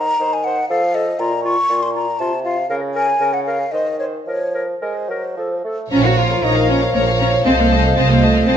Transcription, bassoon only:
0.00 0.14 D#3 medium
0.19 0.64 D#3 medium
0.70 1.14 F3 medium
1.19 1.56 A#2 medium
1.69 2.14 A#2 medium
2.20 2.64 C3 medium
2.70 3.14 C#3 medium
3.20 3.66 C#3 medium
3.73 4.20 D#3 medium
4.27 4.75 F3 medium
4.82 5.11 G#3 medium
5.09 5.36 F#3 soft
5.37 5.64 F3 medium
5.64 5.91 A3 soft
5.91 8.56 F3 medium

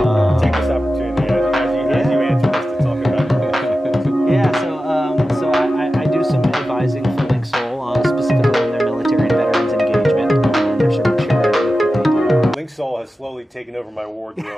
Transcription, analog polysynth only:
0.05 1.27 C#4 medium
0.05 1.27 F4 medium
0.05 1.27 C5 medium
0.05 1.27 D#5 loud
1.29 2.02 C#4 medium
1.29 2.02 F4 medium
1.29 2.02 C5 medium
1.29 2.02 D#5 loud
2.04 3.27 C#4 medium
2.04 3.27 F4 medium
2.04 3.27 C5 medium
2.04 3.27 D#5 medium
3.30 4.02 C#4 medium
3.30 4.02 F4 medium
3.30 4.02 C5 medium
3.30 4.02 D#5 loud
4.05 5.27 C#4 medium
4.05 5.27 F4 medium
4.05 5.27 F#4 medium
4.05 5.27 D#5 loud
5.30 6.02 C#4 medium
5.30 6.02 F4 medium
5.30 6.02 F#4 medium
5.30 6.02 D#5 loud
6.05 7.27 C#4 medium
6.05 7.27 F4 medium
6.05 7.27 F#4 medium
6.05 7.27 D#5 medium
7.80 8.02 C#4 medium
7.80 8.02 F4 medium
7.80 8.02 F#4 medium
7.80 8.02 D#5 medium
8.05 9.27 C#4 medium
8.05 9.27 F4 medium
8.05 9.27 C5 medium
8.05 9.27 D#5 loud
9.30 10.02 C#4 medium
9.30 10.02 F4 medium
9.30 10.02 C5 medium
9.30 10.02 D#5 loud
10.05 11.27 C#4 medium
10.05 11.27 F4 medium
10.05 11.27 C5 medium
10.05 11.27 D#5 loud
11.30 12.02 C#4 medium
11.30 12.02 F4 medium
11.30 12.02 C5 medium
11.30 12.02 D#5 loud
12.05 12.55 C#4 medium
12.05 12.55 F4 medium
12.05 12.55 F#4 medium
12.05 12.55 D#5 loud

